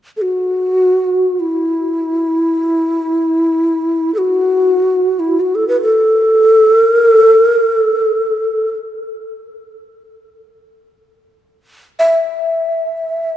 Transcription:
0.17 A4
0.22 F#4
1.40 E4
4.14 F#4 A4
5.20 E4
5.40 F#4
5.55 A4
5.68 B4
5.82 A4
6.84 A#4
7.12 A4
7.42 A#4
7.70 A4
11.99 E5

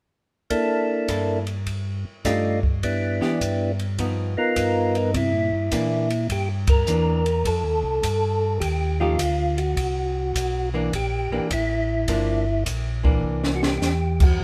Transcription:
0.50 A#3 D4 E4 A4, kick, ride
1.08 G2 A#3 E4 A4, kick, hi-hat pedal, ride
1.47 ride
1.66 kick, ride
2.25 G2 A3 D4 D#4 F4 G4, kick, snare, hi-hat pedal, ride
2.63 kick
2.83 B3 D4 E4 G4, kick, ride
3.21 E3 B3 D4 G4, snare
3.41 G2, kick, hi-hat pedal, ride
3.79 ride
3.98 F3 B3 D#4, kick, ride
4.37 B3 D#4 F4 A#4
4.56 G2, kick, hi-hat pedal, ride
4.95 D#4, ride
5.14 C3 E4, kick, ride
5.33 A#2
5.52 G2
5.72 A#2 E3 A#3 D4, kick, hi-hat pedal, ride
6.10 ride
6.29 G2 G4, kick, ride
6.67 A#4, kick, ride
6.87 E2 E3 A#3 D4, hi-hat pedal
7.26 ride
7.45 F2 A4, kick, ride
7.64 D#2
7.83 C2
8.03 G2, kick, hi-hat pedal, ride
8.60 D#2 G4, kick, ride
9.00 F3 A3 D#4 F4 G4
9.19 D2, kick, hi-hat pedal, ride
9.58 F#4, ride
9.76 C2, kick, ride
10.35 B1, kick, hi-hat pedal, ride
10.74 E3 A#3 D4
10.93 A#1 G4, kick, ride
11.30 A#1 E3 A#3 D4
11.51 A1 E4, kick, hi-hat pedal, ride
12.08 G1 F3 A#3 D4, kick, ride
12.66 A#1, kick, hi-hat pedal, ride
13.03 E3 A#3 D4, kick
13.23 C2
13.44 snare
13.55 F#4
13.63 G4, snare
13.82 E2, snare, hi-hat pedal
14.20 F#4, kick, crash
14.40 kick

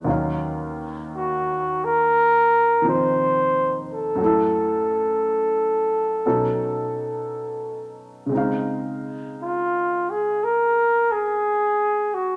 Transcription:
0.04 D#2 D#3 F#3 C#4
0.09 F5
1.16 F#4
1.84 A#4
2.82 D#3 F3 C4 D#4
2.89 C5
3.93 A4
4.15 F#2 F#3
4.21 A3 E4
4.26 A4
6.26 B2 F#3 C#4 D#4 A4
8.26 C#3 G#3
8.32 C4 D#4
8.37 F5
9.42 F4
10.10 G#4
10.44 A#4
11.12 G#4
12.14 F#4

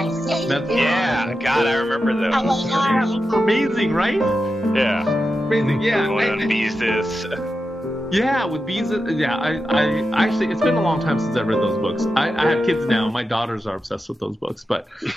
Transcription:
Already playing: A2 E3 C4 C5 D5
0.25 C4
0.69 A#3 C5
1.13 C4
1.56 A#2 A#4
2.02 A3
2.44 F3
2.89 A3
3.33 G3 A4
3.78 A3
4.20 G2 C5
4.63 A3
5.07 D3 D5
5.51 A3
5.95 G3 G4
6.42 A3
6.88 F2 A4
7.37 C4
7.83 C3
8.31 C4
8.76 A#3
9.25 C4
9.70 A2 C5
10.18 A3
10.61 E3 D5
11.09 A3
11.53 G3 C5
11.99 A3
12.42 A#2 A#4
12.88 A3

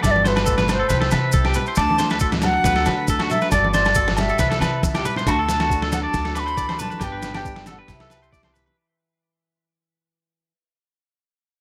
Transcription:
Already playing: F#4
0.03 G1 G2 D5 E5, kick, snare, low agogo, maracas
0.11 D5
0.16 high conga
0.25 F#4 B4 C5, snare, high conga, maracas
0.36 B4, snare, low agogo, maracas
0.46 A2 A4, kick, maracas
0.58 B4, snare, high conga, low conga, maracas
0.68 B2 C5, snare, low conga, low agogo, maracas
0.79 A4
0.89 C2 C3 B4, kick, snare, high conga, maracas
1.01 A4, snare
1.11 C3 E4 B4, snare, high conga, low agogo, maracas
1.32 C2 G4 A4, kick, maracas
1.45 G4, snare, low agogo
1.54 B4, low conga, maracas
1.66 C5, maracas
1.76 D2 D3 D5 A5, kick, snare, low agogo, maracas
1.90 high conga
1.99 D4 C5, snare, high conga, maracas
2.10 B4, snare, low agogo, maracas
2.20 F#4 A4, kick, maracas
2.32 muted clean electric guitar stroke, snare, high conga, low conga, maracas
2.42 F#3 F#5, snare, low conga, low agogo, maracas
2.54 muted clean electric guitar stroke
2.64 D2 A3 B4, kick, snare, high conga, maracas
2.76 A4, snare
2.86 D3 F#4 B4, snare, high conga, low agogo, maracas
3.08 D2 E3 A4, kick, maracas
3.19 F#4, snare, low agogo
3.30 F#3 A4 E5, low conga, maracas
3.41 B4, snare, maracas
3.51 G1 G2 D5, kick, snare, low agogo, maracas
3.65 high conga
3.72 C5 D5, muted steel-string acoustic guitar stroke, snare, high conga, maracas
3.85 snare, low agogo, maracas
3.95 F#4 A4, kick, maracas
4.08 snare, high conga, low conga
4.17 G3 E5, snare, low conga, low agogo, maracas
4.29 A4, maracas
4.39 C2 C3 B4, kick, snare, high conga, maracas
4.51 A4, snare, maracas
4.60 C3 E4 B4, snare, high conga, low agogo, maracas
4.83 C#2 B2, muted clean electric guitar stroke, kick, high conga, maracas
4.94 G4, snare, high conga, low agogo, maracas
5.05 B4, low conga, maracas
5.16 C5, snare, low conga, maracas
5.27 D2 D3 A3 D4 F#4 B5, kick, snare, low agogo, maracas
5.31 A5
5.39 A4
5.49 snare, low conga, maracas
5.60 F#4, snare, high conga, low agogo
5.70 D4, kick, maracas
5.82 A4, snare
5.92 F#3 A4 F#5, snare, high conga, low conga, low agogo, maracas
6.03 D5 A5
6.14 D2 F#4, kick, snare, maracas
6.25 A4, snare
6.35 A2 B4 D6, snare, low agogo, maracas
6.40 B5
6.46 C5, maracas
6.57 E3 D5, kick, snare, maracas
6.69 C5, snare, high conga, low agogo
6.79 F#3 B4 A5, low conga, maracas
6.90 B4, high conga, maracas
7.00 G1 G2 B3 G4 G5, kick, snare, low agogo, maracas
7.04 D4 G4
7.12 B4
7.22 snare, low conga, maracas
7.34 G4 G5, snare, high conga, low agogo
7.45 D4, kick, maracas
7.56 muted clean electric guitar stroke, snare
7.66 G3 A4, snare, high conga, low conga, low agogo, maracas
7.71 F#5
7.79 B4
7.88 C2 C3 B3 E4 G4, kick, snare, maracas
7.92 E5
8.00 A4, snare
8.10 B4, snare, low agogo, maracas
8.22 C5, maracas
8.32 E4 D5, kick, maracas
8.43 C5, snare, high conga, low agogo
8.54 E3 B4, low conga, maracas
8.66 B4, high conga

